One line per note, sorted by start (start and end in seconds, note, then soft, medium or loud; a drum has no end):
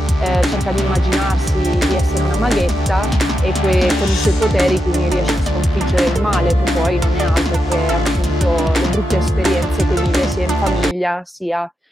0.00 10.91 D3 medium
0.00 10.91 A3 medium
0.00 10.91 D4 medium
0.00 4.23 G4 loud
0.09 0.25 D2 loud
0.09 kick loud
0.09 closed hi-hat loud
0.26 0.59 C2 loud
0.26 closed hi-hat medium
0.35 kick loud
0.43 snare loud
0.43 closed hi-hat medium
0.52 snare medium
0.61 1.46 C2 loud
0.61 kick medium
0.61 closed hi-hat medium
0.78 snare soft
0.78 closed hi-hat medium
0.95 kick loud
0.95 closed hi-hat medium
1.13 snare loud
1.13 closed hi-hat medium
1.21 snare soft
1.21 closed hi-hat soft
1.30 kick medium
1.30 closed hi-hat medium
1.47 2.33 D2 loud
1.47 kick loud
1.47 closed hi-hat loud
1.65 closed hi-hat medium
1.73 kick loud
1.82 snare loud
1.82 closed hi-hat loud
1.91 snare medium
1.99 kick medium
1.99 closed hi-hat medium
2.17 closed hi-hat medium
2.34 2.67 A1 medium
2.34 closed hi-hat medium
2.51 snare loud
2.51 closed hi-hat loud
2.60 kick loud
2.60 closed hi-hat soft
2.69 2.85 D2 loud
2.69 snare soft
2.69 closed hi-hat medium
2.86 3.02 D2 medium
2.86 kick loud
2.86 closed hi-hat loud
3.03 3.37 C2 loud
3.03 closed hi-hat medium
3.12 kick loud
3.12 snare medium
3.12 closed hi-hat soft
3.21 snare loud
3.21 closed hi-hat loud
3.29 snare medium
3.38 3.89 D2 loud
3.38 kick medium
3.38 closed hi-hat medium
3.55 snare soft
3.55 closed hi-hat loud
3.55 reverse cymbal medium
3.64 closed hi-hat soft
3.73 kick loud
3.73 closed hi-hat medium
3.81 snare medium
3.90 4.23 D2 medium
3.90 snare loud
3.90 closed hi-hat loud
3.99 snare soft
3.99 closed hi-hat soft
4.07 kick medium
4.07 closed hi-hat medium
4.25 5.10 D2 loud
4.25 4.32 D4 medium
4.25 9.77 F4 medium
4.25 kick loud
4.25 closed hi-hat loud
4.25 crash medium
4.42 4.59 A4 medium
4.42 closed hi-hat medium
4.51 kick loud
4.59 4.76 D5 medium
4.59 snare loud
4.59 closed hi-hat medium
4.68 snare medium
4.77 kick medium
4.77 closed hi-hat medium
4.94 5.06 D4 medium
4.94 closed hi-hat medium
5.11 5.45 A1 loud
5.11 5.19 D4 medium
5.11 closed hi-hat medium
5.29 5.45 A4 medium
5.29 snare loud
5.29 closed hi-hat loud
5.38 kick loud
5.38 closed hi-hat soft
5.46 5.62 D2 loud
5.46 5.63 D5 medium
5.46 snare soft
5.46 closed hi-hat medium
5.63 5.79 D2 loud
5.63 kick loud
5.63 closed hi-hat loud
5.81 6.14 C2 loud
5.81 5.93 D4 medium
5.81 closed hi-hat medium
5.90 kick loud
5.98 6.05 D4 medium
5.98 snare loud
5.98 closed hi-hat medium
6.07 snare medium
6.16 7.01 C2 loud
6.16 6.32 A4 medium
6.16 kick medium
6.16 closed hi-hat medium
6.33 6.49 D5 medium
6.33 snare soft
6.33 closed hi-hat medium
6.50 kick loud
6.50 closed hi-hat medium
6.68 6.79 D4 medium
6.68 snare loud
6.68 closed hi-hat medium
6.76 snare soft
6.76 closed hi-hat soft
6.85 6.92 D4 medium
6.85 kick medium
6.85 closed hi-hat medium
7.02 7.88 D2 medium
7.02 7.19 A4 medium
7.02 kick loud
7.02 closed hi-hat loud
7.20 7.36 D5 medium
7.20 closed hi-hat medium
7.28 kick loud
7.37 snare loud
7.37 closed hi-hat medium
7.46 snare medium
7.54 7.66 D4 medium
7.54 kick medium
7.54 closed hi-hat medium
7.72 7.79 D4 medium
7.72 closed hi-hat medium
7.89 8.22 A1 loud
7.89 8.05 A4 medium
7.89 closed hi-hat medium
8.06 8.23 D5 medium
8.06 snare loud
8.06 closed hi-hat medium
8.15 kick loud
8.15 closed hi-hat soft
8.24 8.40 D2 loud
8.24 snare soft
8.24 closed hi-hat medium
8.41 8.57 D2 loud
8.41 8.53 D4 medium
8.41 kick loud
8.41 closed hi-hat loud
8.58 8.92 C2 loud
8.58 8.65 D4 medium
8.58 closed hi-hat medium
8.67 kick loud
8.76 8.92 A4 medium
8.76 snare loud
8.76 closed hi-hat medium
8.84 snare medium
8.93 9.10 D5 medium
8.93 kick medium
8.93 closed hi-hat medium
9.10 9.44 D2 loud
9.10 snare soft
9.10 closed hi-hat medium
9.28 kick loud
9.28 closed hi-hat medium
9.45 9.78 D2 loud
9.45 9.61 D4 medium
9.45 snare loud
9.45 closed hi-hat medium
9.54 snare soft
9.54 closed hi-hat soft
9.62 9.79 D4 medium
9.62 kick medium
9.62 closed hi-hat medium
9.80 10.65 D2 loud
9.80 9.87 D4 medium
9.80 10.91 G4 loud
9.80 kick loud
9.80 closed hi-hat medium
9.97 10.14 A4 medium
9.97 closed hi-hat medium
10.06 kick loud
10.14 10.31 D5 medium
10.14 snare loud
10.14 closed hi-hat medium
10.23 snare medium
10.32 kick medium
10.32 closed hi-hat medium
10.49 10.61 D4 medium
10.49 closed hi-hat medium
10.66 10.91 A1 loud
10.66 10.74 D4 medium
10.66 closed hi-hat medium
10.84 10.91 A4 medium
10.84 snare loud
10.84 closed hi-hat medium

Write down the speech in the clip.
eh, cerca di immaginarsi di essere una maghetta e che con i suoi poteri quindi riesce a sconfiggere il male, che poi non è altro che appunto le brutte esperienze che vive sia in famiglia sia